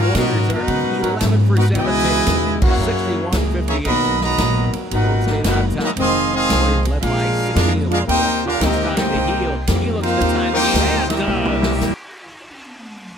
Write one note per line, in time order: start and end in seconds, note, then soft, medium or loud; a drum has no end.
0.00 0.13 G#2 medium
0.00 0.16 C#4 medium
0.00 0.14 F4 medium
0.00 0.16 F#4 loud
0.00 0.16 A#4 medium
0.00 0.16 F5 loud
0.14 0.53 G#2 medium
0.14 0.32 B2 loud
0.14 0.47 F#3 medium
0.14 0.53 F#3 medium
0.14 0.47 B3 medium
0.14 0.49 B3 medium
0.14 0.47 D#4 medium
0.14 0.49 A#4 medium
0.14 0.49 D#5 loud
0.14 kick soft
0.14 snare medium
0.14 hi-hat pedal medium
0.14 ride medium
0.18 0.54 B3 medium
0.18 0.54 C#4 medium
0.18 0.50 F#4 medium
0.32 0.49 G#2 medium
0.49 0.66 F#2 medium
0.49 1.18 B3 medium
0.49 1.18 D#4 loud
0.49 1.18 F#4 medium
0.49 1.18 B4 medium
0.49 ride medium
0.53 1.19 D#4 medium
0.53 1.19 A#4 medium
0.53 1.19 F#5 loud
0.68 1.05 G#2 medium
0.68 0.84 C#3 medium
0.68 1.06 F#3 medium
0.68 1.06 B3 medium
0.68 1.06 C#4 medium
0.68 kick soft
0.68 ride medium
0.84 1.01 B2 medium
1.02 1.19 G#2 medium
1.02 1.15 F#3 loud
1.02 1.15 B3 medium
1.02 1.15 C#4 medium
1.02 1.15 A#4 loud
1.02 ride medium
1.20 1.72 G#2 loud
1.20 1.59 G#2 medium
1.20 1.59 F#3 medium
1.20 1.59 B3 medium
1.20 1.60 C#4 medium
1.20 kick soft
1.20 snare medium
1.20 hi-hat pedal medium
1.20 ride medium
1.56 1.65 B3 medium
1.56 1.65 D#4 medium
1.56 1.67 D#4 medium
1.56 1.65 F#4 medium
1.56 1.67 A#4 medium
1.56 1.67 B4 medium
1.56 1.66 F#5 medium
1.56 ride medium
1.73 2.25 C#2 loud
1.73 2.58 B2 loud
1.73 2.11 C#3 medium
1.73 2.58 E3 loud
1.73 2.12 E3 medium
1.73 2.58 G#3 loud
1.73 2.12 B3 medium
1.73 kick soft
1.73 ride medium
1.77 2.13 D#4 medium
1.77 2.60 E4 loud
1.77 2.60 B4 loud
1.77 2.60 D#5 loud
1.77 2.60 G#5 loud
2.09 2.21 E3 loud
2.09 2.21 C#4 medium
2.09 2.21 D#4 medium
2.09 2.21 B4 loud
2.26 2.77 D#2 medium
2.26 2.64 C#3 medium
2.26 2.65 E3 medium
2.26 2.65 B3 medium
2.26 2.65 D#4 medium
2.26 kick soft
2.26 snare medium
2.26 hi-hat pedal medium
2.26 ride medium
2.62 2.75 F#3 loud
2.62 2.74 A#3 loud
2.62 3.34 A#3 medium
2.62 3.33 C#4 medium
2.62 2.74 E4 loud
2.62 2.75 F#4 loud
2.62 3.34 F#4 medium
2.62 kick loud
2.62 crash loud
2.67 3.35 E4 medium
2.67 3.35 A#4 medium
2.67 3.35 C#5 medium
2.67 3.35 F#5 medium
2.78 3.30 F#2 medium
2.78 3.17 F#3 soft
2.82 3.18 A#3 medium
2.82 3.18 E4 medium
2.82 3.19 G#4 medium
3.32 3.84 C#2 loud
3.32 3.71 F#3 medium
3.32 3.71 A#3 medium
3.32 3.71 E4 medium
3.32 kick soft
3.32 snare medium
3.32 hi-hat pedal medium
3.32 ride medium
3.37 3.72 G#4 medium
3.68 3.76 C#3 medium
3.68 3.76 E3 medium
3.68 3.76 A#3 medium
3.68 3.77 G#4 medium
3.68 3.76 C#5 medium
3.68 3.77 E5 medium
3.68 3.77 A#5 medium
3.68 ride medium
3.85 4.37 B1 medium
3.85 4.24 B2 medium
3.85 4.19 D#3 medium
3.85 4.19 F#3 loud
3.85 4.18 B3 loud
3.85 4.19 F#4 loud
3.85 4.19 A#4 loud
3.85 4.19 D#5 loud
3.85 4.20 B5 loud
3.85 kick soft
3.85 ride medium
3.89 4.24 F#3 medium
3.89 4.25 A#3 medium
3.89 4.25 D#4 medium
4.03 snare soft
4.21 4.71 D#3 medium
4.21 4.71 F#3 medium
4.21 4.71 B3 medium
4.21 4.71 F#4 loud
4.21 4.71 D#5 loud
4.21 4.71 A#5 medium
4.21 4.71 B5 loud
4.21 snare medium
4.37 4.71 A#1 loud
4.37 4.76 B2 medium
4.37 5.20 F#3 loud
4.37 4.77 F#3 medium
4.37 4.77 A#3 medium
4.37 5.19 B3 medium
4.37 5.19 D#4 medium
4.37 5.19 A#4 loud
4.37 kick soft
4.37 snare medium
4.37 hi-hat pedal medium
4.37 ride medium
4.41 4.77 D#4 medium
4.72 muted upright bass stroke soft
4.72 ride medium
4.91 5.43 G#1 medium
4.91 5.41 A#2 medium
4.91 5.29 B2 soft
4.91 5.29 F#3 medium
4.91 5.30 A#3 soft
4.91 5.41 D#4 medium
4.91 5.42 D#4 medium
4.91 5.30 D#4 medium
4.91 5.41 F#4 medium
4.91 5.42 A#4 medium
4.91 5.42 B4 medium
4.91 5.43 F#5 medium
4.91 kick soft
4.91 ride medium
5.27 snare medium
5.44 5.77 F#1 medium
5.44 5.81 B2 medium
5.44 5.82 F#3 medium
5.44 5.61 A#3 medium
5.44 5.82 A#3 medium
5.44 5.61 D#4 medium
5.44 5.83 D#4 medium
5.44 5.63 D#4 medium
5.44 5.61 F#4 medium
5.44 5.63 A#4 medium
5.44 5.63 B4 medium
5.44 5.63 F#5 medium
5.44 kick soft
5.44 snare medium
5.44 hi-hat pedal medium
5.44 ride medium
5.78 5.88 D#3 medium
5.78 5.89 F#3 medium
5.78 5.88 A#3 medium
5.78 muted upright bass stroke soft
5.78 snare medium
5.84 5.91 F#4 medium
5.84 5.91 B4 medium
5.84 5.92 D#5 medium
5.84 5.91 A#5 loud
5.96 6.48 F1 medium
5.96 6.35 F2 medium
5.96 6.31 D#3 loud
5.96 6.35 D#3 medium
5.96 6.31 G#3 medium
5.96 6.36 G#3 medium
5.96 6.31 C4 loud
5.96 6.32 D#5 loud
5.96 6.32 F5 loud
5.96 kick soft
5.96 ride medium
6.00 6.36 C4 medium
6.00 6.32 G#4 loud
6.00 6.32 C6 loud
6.34 6.83 D#3 medium
6.34 6.83 G#3 medium
6.34 6.83 C4 medium
6.34 6.84 G#4 loud
6.34 6.84 D#5 loud
6.34 6.84 F5 loud
6.34 6.84 C6 loud
6.50 7.02 C2 loud
6.50 6.87 F2 medium
6.50 6.88 D#3 medium
6.50 7.04 F3 medium
6.50 6.88 G#3 medium
6.50 7.04 C4 medium
6.50 6.88 C4 medium
6.50 7.03 D#4 medium
6.50 7.04 G#4 loud
6.50 kick soft
6.50 snare medium
6.50 hi-hat pedal medium
6.50 ride medium
6.85 ride medium
7.00 7.54 A#1 medium
7.00 7.40 A#2 soft
7.00 7.40 F3 medium
7.00 7.52 G#3 medium
7.00 7.40 G#3 medium
7.00 7.52 D4 medium
7.00 7.56 D4 medium
7.00 7.52 F4 medium
7.00 7.56 G#4 medium
7.00 7.56 A#4 medium
7.00 7.04 E5 medium
7.00 7.56 F5 loud
7.00 kick soft
7.00 ride medium
7.05 7.41 D4 medium
7.53 8.07 F2 loud
7.53 7.93 A#2 medium
7.53 7.93 F3 medium
7.53 7.69 G#3 medium
7.53 7.93 G#3 medium
7.53 7.69 D4 medium
7.53 7.73 D4 medium
7.53 7.94 D4 medium
7.53 7.70 F4 medium
7.53 7.73 G#4 medium
7.53 7.73 A#4 medium
7.53 7.73 F5 loud
7.53 kick soft
7.53 snare medium
7.53 hi-hat pedal medium
7.53 ride medium
7.89 7.98 G#3 medium
7.89 7.98 D4 medium
7.89 8.00 D4 medium
7.89 7.98 F4 medium
7.89 8.00 G#4 medium
7.89 8.00 A#4 medium
7.89 8.00 F5 medium
7.89 ride medium
8.07 8.60 D#2 medium
8.07 8.46 D#3 medium
8.07 8.41 A#3 loud
8.07 8.47 A#3 medium
8.07 8.41 C4 loud
8.07 8.42 D#4 loud
8.07 8.41 G4 loud
8.07 8.42 A#4 loud
8.07 8.43 C5 loud
8.07 8.42 G5 loud
8.07 kick soft
8.07 ride medium
8.11 8.47 C4 medium
8.11 8.48 G4 medium
8.44 8.63 D4 loud
8.44 8.62 F4 medium
8.44 8.63 G4 loud
8.44 8.62 A#4 loud
8.44 8.64 F5 loud
8.60 9.13 D2 medium
8.60 8.99 D#3 medium
8.60 8.95 A#3 medium
8.60 8.99 A#3 medium
8.60 9.44 A#3 medium
8.60 8.95 C4 medium
8.60 9.43 C4 medium
8.60 8.99 C4 medium
8.60 8.98 C4 medium
8.60 8.96 D#4 medium
8.60 9.44 D#4 loud
8.60 9.43 G4 loud
8.60 9.00 G4 medium
8.60 8.98 A#4 medium
8.60 8.98 D#5 loud
8.60 kick soft
8.60 snare medium
8.60 hi-hat pedal medium
8.60 ride medium
8.64 8.98 G4 medium
8.96 9.64 A#3 medium
8.96 9.63 C4 medium
8.96 9.65 D#4 medium
8.96 9.63 G4 medium
8.96 9.65 A#4 medium
8.96 9.65 C5 medium
8.96 9.65 G5 loud
8.96 snare loud
8.96 ride medium
9.14 9.66 C2 medium
9.14 9.52 D#3 medium
9.14 9.52 A#3 medium
9.14 9.53 C4 medium
9.14 9.53 G4 medium
9.67 10.19 F2 medium
9.67 10.05 D#3 medium
9.67 10.05 A#3 medium
9.67 10.06 C4 medium
9.67 10.06 G4 medium
9.67 kick soft
9.67 snare medium
9.67 hi-hat pedal medium
9.67 ride medium
10.02 10.52 A#3 medium
10.02 10.52 C4 loud
10.02 10.52 D#4 medium
10.02 10.52 F4 medium
10.02 10.52 A#4 medium
10.02 10.52 C5 medium
10.02 10.53 F5 loud
10.02 ride medium
10.21 10.72 D#2 medium
10.21 10.58 D#3 medium
10.21 10.59 A#3 medium
10.21 10.59 C4 medium
10.21 10.60 G4 medium
10.21 kick soft
10.21 ride medium
10.54 11.04 A#3 loud
10.54 11.24 A#3 medium
10.54 11.05 C4 medium
10.54 11.23 C4 medium
10.54 11.05 D#4 loud
10.54 11.23 D#4 loud
10.54 11.05 G4 medium
10.54 11.23 G4 loud
10.54 11.05 A#4 loud
10.54 11.05 C5 loud
10.54 11.05 G5 loud
10.54 snare soft
10.74 11.25 D2 medium
10.74 11.12 D#3 medium
10.74 11.12 A#3 medium
10.74 11.12 C4 medium
10.74 kick soft
10.74 snare medium
10.74 hi-hat pedal medium
10.74 ride medium
10.78 11.13 G4 medium
10.93 snare soft
11.07 11.94 G3 medium
11.07 11.94 A#3 medium
11.07 11.94 C4 medium
11.07 11.94 E4 medium
11.07 11.94 G4 medium
11.07 11.94 A#4 medium
11.07 11.94 E5 medium
11.07 snare medium
11.07 ride medium
11.27 11.78 C2 medium
11.27 11.64 C3 medium
11.27 11.65 G3 medium
11.27 11.66 A#3 soft
11.27 11.66 E4 medium
11.27 mid tom medium
11.45 mid tom medium
11.61 11.74 E3 loud
11.61 11.74 A#3 loud
11.61 11.74 C4 medium
11.61 11.74 G4 loud
11.61 snare loud
11.80 11.94 E2 medium
11.80 11.94 C3 medium
11.80 11.94 G3 medium
11.80 11.94 A#3 medium
11.80 11.94 E4 medium
11.80 snare medium
11.80 hi-hat pedal medium